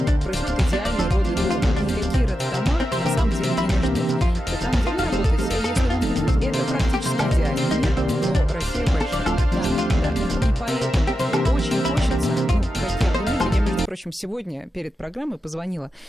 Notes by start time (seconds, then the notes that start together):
0.07 D2 D4 C5 F5, kick, closed hi-hat, cabasa, shaker
0.21 closed hi-hat, shaker
0.33 D1, open hi-hat, cabasa
0.47 D1, closed hi-hat, cabasa, shaker
0.59 D2, kick, snare, closed hi-hat, cabasa, shaker
0.73 D4, closed hi-hat, high conga, shaker
0.85 D1 D5, open hi-hat, low conga, cabasa
0.98 D1 F3 A3 C4 D4 F4 A4, closed hi-hat, cabasa, shaker
1.11 D2 F4, kick, closed hi-hat, cabasa, shaker
1.24 F3 A3 C4 D4 F4, closed hi-hat, low conga, shaker
1.36 D1 F3 A3 C4 D4 G4, open hi-hat, cabasa
1.50 D2 F4, closed hi-hat, cabasa, shaker
1.62 D2 A3, kick, snare, closed hi-hat, cabasa, shaker
1.76 D4, closed hi-hat, shaker
1.88 D1, open hi-hat, high conga, cabasa
2.02 D1, closed hi-hat, high conga, cabasa, shaker
2.14 C2 C4 A#4 E5, kick, closed hi-hat, cabasa, shaker
2.28 closed hi-hat, shaker
2.40 C3, open hi-hat, cabasa
2.54 C3, closed hi-hat, cabasa, shaker
2.66 C2, kick, snare, closed hi-hat, cabasa, shaker
2.80 C4, closed hi-hat, high conga, shaker
2.92 C3 C5, open hi-hat, low conga, cabasa
3.04 C3 E3 A#3 C4 D4 G4, closed hi-hat, cabasa, shaker
3.17 C2 E4, kick, closed hi-hat, cabasa, shaker
3.31 closed hi-hat, low conga, shaker
3.43 C3, open hi-hat, cabasa
3.57 C2 E4, closed hi-hat, cabasa, shaker
3.69 C2 G3, kick, snare, closed hi-hat, cabasa, shaker
3.82 E3 A#3 C4 D4 G4, closed hi-hat, shaker
3.95 C3, open hi-hat, high conga, cabasa
4.08 C3, closed hi-hat, high conga, cabasa, shaker
4.21 F2 D#4 F4 A4 F5, kick, closed hi-hat, cabasa, shaker
4.35 closed hi-hat, shaker
4.47 F1, open hi-hat, cabasa
4.61 F1, closed hi-hat, cabasa, shaker
4.73 F2, kick, snare, closed hi-hat, cabasa, shaker
4.86 F4, closed hi-hat, high conga, shaker
4.98 F1 F5, open hi-hat, low conga, cabasa
5.12 F1 F3 A3 C4 D#4 G4 C5, closed hi-hat, cabasa, shaker
5.24 F2 A4, kick, closed hi-hat, cabasa, shaker
5.38 F3 A3 C4 D#4 G4, closed hi-hat, low conga, shaker
5.50 F1, open hi-hat, cabasa
5.64 F2 A4, closed hi-hat, cabasa, shaker
5.76 F2 C4, kick, snare, closed hi-hat, cabasa, shaker
5.90 F4, closed hi-hat, shaker
6.02 F1 F3 A3 C4 D#4 A4, open hi-hat, high conga, cabasa
6.15 F1 D#3 A#3 C4 D4 A4, closed hi-hat, high conga, cabasa, shaker
6.28 C2 A#3 C4 C6, kick, closed hi-hat, cabasa, shaker
6.42 closed hi-hat, shaker
6.54 C3, open hi-hat, cabasa
6.68 C3, closed hi-hat, cabasa, shaker
6.80 C2, kick, snare, closed hi-hat, cabasa, shaker
6.93 G4, closed hi-hat, high conga, shaker
7.05 C3 C5, open hi-hat, low conga, cabasa
7.18 C3 D#3 A#3 C4 G4 D5, closed hi-hat, high bongo, cabasa, high woodblock, shaker
7.31 C2 D#4, kick, closed hi-hat, cabasa, shaker
7.45 closed hi-hat, low conga, shaker
7.56 C3, open hi-hat, cabasa
7.71 C2 D#4, closed hi-hat, cabasa, shaker
7.83 C2 G3, kick, snare, closed hi-hat, cabasa, shaker
7.96 D#3 A#3 C4 G4 D5, closed hi-hat, shaker
8.08 C3, open hi-hat, high conga, cabasa
8.22 C3, closed hi-hat, high bongo, high conga, cabasa, shaker
8.35 D2 D4 C5 F5, kick, closed hi-hat, cabasa, shaker
8.49 closed hi-hat, shaker
8.61 D1, open hi-hat, cabasa
8.74 D1, closed hi-hat, cabasa, shaker
8.87 D2, kick, snare, closed hi-hat, cabasa, shaker
9.00 A4, closed hi-hat, high conga, shaker
9.12 D1 D5, open hi-hat, low conga, cabasa
9.26 D1 F3 A3 C4 D4 F4 A4, closed hi-hat, high bongo, cabasa, high woodblock, shaker
9.38 D2 F4, kick, closed hi-hat, cabasa, shaker
9.52 F3 A3 C4 D4 F4, closed hi-hat, low conga, shaker
9.63 D1 F3 A3 C4 D4 G4, open hi-hat, cabasa
9.78 D2 F4, closed hi-hat, cabasa, shaker
9.90 D2 A3, kick, snare, closed hi-hat, cabasa, shaker
10.04 D4, closed hi-hat, shaker
10.16 D1, open hi-hat, high conga, cabasa
10.30 D1, closed hi-hat, high bongo, high conga, cabasa, shaker
10.42 C2 C4 A#4 E5, kick, closed hi-hat, cabasa, shaker
10.56 closed hi-hat, shaker
10.67 C3, open hi-hat, cabasa
10.81 C3, closed hi-hat, cabasa, shaker
10.94 C2, kick, snare, closed hi-hat, cabasa, shaker
11.07 G4, closed hi-hat, high conga, shaker
11.19 C3 C5, open hi-hat, low conga, cabasa
11.32 C3 E3 A#3 C4 D4 G4, closed hi-hat, high bongo, cabasa, high woodblock, shaker
11.45 C2 E4, kick, closed hi-hat, cabasa, shaker
11.59 closed hi-hat, low conga, shaker
11.71 C3, open hi-hat, cabasa
11.85 C2 E4, closed hi-hat, cabasa, shaker
11.97 C2 G3, kick, snare, closed hi-hat, cabasa, shaker
12.10 E3 A#3 C4 D4 G4, closed hi-hat, shaker
12.22 C3, open hi-hat, high conga, cabasa
12.36 C3, closed hi-hat, high bongo, high conga, cabasa, shaker
12.49 F2 D#4 F4 A4 F5, kick, closed hi-hat, cabasa, shaker
12.63 closed hi-hat, shaker
12.75 F1, open hi-hat, high conga, cabasa
12.89 F1, closed hi-hat, cabasa, shaker
13.01 F2, kick, snare, closed hi-hat, cabasa, shaker
13.14 C5, closed hi-hat, high conga, shaker
13.27 F1 F5, open hi-hat, low conga, cabasa
13.39 F1 F3 A3 C4 D#4 G4 C5, closed hi-hat, high bongo, cabasa, high woodblock, shaker
13.52 F2 A4, kick, closed hi-hat, cabasa, shaker
13.65 F3 A3 C4 D#4 G4, closed hi-hat, low conga, shaker
13.77 F1 F3 A3 C4 D#4 A4, open hi-hat, cabasa